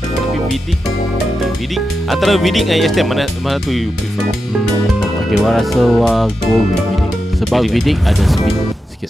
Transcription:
Already playing: tonewheel organ A#1
0.02 tonewheel organ F3 A#3 C4 D#4 G#4, ride
0.16 tonewheel organ G#1, hollow-body jazz guitar C5, kick, ride
0.39 hollow-body jazz guitar A#4
0.51 tonewheel organ F1, kick, hi-hat pedal, ride
0.72 kick, ride
0.85 tonewheel organ G1 G3 A#3 C#4 F4 G4, kick, ride
1.20 tonewheel organ A#1, hollow-body jazz guitar D#5, kick, hi-hat pedal, ride
1.41 hollow-body jazz guitar C#5, ride
1.54 tonewheel organ C2, kick, ride
1.77 hollow-body jazz guitar G#4
1.90 tonewheel organ E2, kick, hi-hat pedal, ride
2.11 hollow-body jazz guitar C5, ride
2.23 tonewheel organ F2 G#3 C4 D#4 F4, kick, ride
2.47 ride
2.59 tonewheel organ G#2, hollow-body jazz guitar A#4, kick, hi-hat pedal, ride
2.80 hollow-body jazz guitar G#4, snare, ride
2.93 tonewheel organ G2, kick, ride
3.15 tonewheel organ G2
3.28 tonewheel organ F2, kick, hi-hat pedal, ride
3.50 ride
3.62 tonewheel organ E2, kick, ride
3.98 tonewheel organ G#2, kick, hi-hat pedal, ride
4.19 tonewheel organ G#3 B3 D4 E4 G#4, ride
4.33 tonewheel organ B2, kick, ride
4.55 hollow-body jazz guitar G#4
4.67 tonewheel organ G#2 G#3 B3 D4 E4 B4, kick, hi-hat pedal, ride
4.89 hollow-body jazz guitar C5, kick, ride
5.01 tonewheel organ E2 G3 C4 E4 A4 B4, kick, ride
5.37 tonewheel organ D2, hollow-body jazz guitar A#4, kick, hi-hat pedal, ride
5.59 hollow-body jazz guitar A4, ride
5.72 tonewheel organ C2, kick, ride
6.07 tonewheel organ A1, kick, hi-hat pedal, ride
6.29 ride
6.41 tonewheel organ G1 G3 A#3 D4 F4 A4, kick, ride
6.76 tonewheel organ G2, hollow-body jazz guitar D5, kick, hi-hat pedal, ride
6.98 kick
7.11 tonewheel organ F#2, hollow-body jazz guitar A#4, kick, ride
7.33 kick
7.46 tonewheel organ D#2, kick, hi-hat pedal, ride
7.68 ride
7.80 tonewheel organ F2, kick, ride
8.15 tonewheel organ G2, kick, hi-hat pedal, ride
8.36 tonewheel organ F3 A3 C4 E4 G4, ride
8.50 tonewheel organ A2, kick, ride

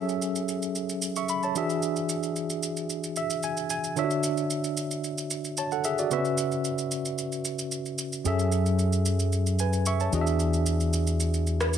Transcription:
Already playing: tine electric piano F#3 C#4 G#4 A4 E5
0.09 shaker
0.22 shaker
0.36 shaker
0.49 shaker
0.62 shaker
0.75 shaker
0.89 shaker
1.02 shaker
1.16 tine electric piano E5 C#6, shaker
1.29 tine electric piano B5, shaker
1.43 tine electric piano C#5 A5, shaker
1.55 tine electric piano E3 D4 F#4 G#4 E5, shaker
1.70 shaker
1.82 shaker
1.96 shaker
2.09 shaker
2.23 shaker
2.36 shaker
2.50 shaker
2.63 shaker
2.77 shaker
2.90 shaker
3.04 shaker
3.16 tine electric piano E5, shaker
3.30 shaker
3.43 tine electric piano G#5, shaker
3.57 shaker
3.70 tine electric piano G#5, shaker
3.84 shaker
3.96 tine electric piano D3 D4 F4 C#5 E5, shaker
4.04 tine electric piano F#4
4.11 shaker
4.23 shaker
4.37 shaker
4.50 shaker
4.64 shaker
4.77 shaker
4.91 shaker
5.04 shaker
5.18 shaker
5.30 shaker
5.45 shaker
5.57 tine electric piano C#5 A5, shaker
5.71 tine electric piano A4 F#5, shaker
5.84 tine electric piano G#4 E5, shaker
5.98 tine electric piano F#4 D5, shaker
6.10 tine electric piano C#3 B3 F#4 B4 E5, shaker
6.17 tine electric piano C#4
6.25 shaker
6.38 shaker
6.52 shaker
6.65 shaker
6.78 shaker
6.91 shaker
7.05 shaker
7.18 shaker
7.32 shaker
7.45 shaker
7.59 shaker
7.72 shaker
7.86 shaker
7.98 shaker
8.13 shaker
8.24 fingered electric bass F#2, tine electric piano F#3 C#4 G#4 A4 E5, shaker
8.39 shaker
8.52 shaker
8.66 shaker
8.79 shaker
8.93 shaker
9.06 shaker
9.20 shaker
9.32 shaker
9.47 shaker
9.59 tine electric piano B4 G#5, shaker
9.73 shaker
9.86 tine electric piano E5 C#6, shaker
10.00 tine electric piano C#5 A5, shaker
10.12 fingered electric bass E2, tine electric piano E3 D4 F#4 G#4 D#5, shaker
10.21 tine electric piano E5
10.27 shaker
10.40 shaker
10.54 shaker
10.66 shaker
10.80 shaker
10.93 shaker
11.07 shaker
11.20 shaker
11.34 shaker
11.47 shaker
11.61 cross-stick, shaker
11.73 shaker

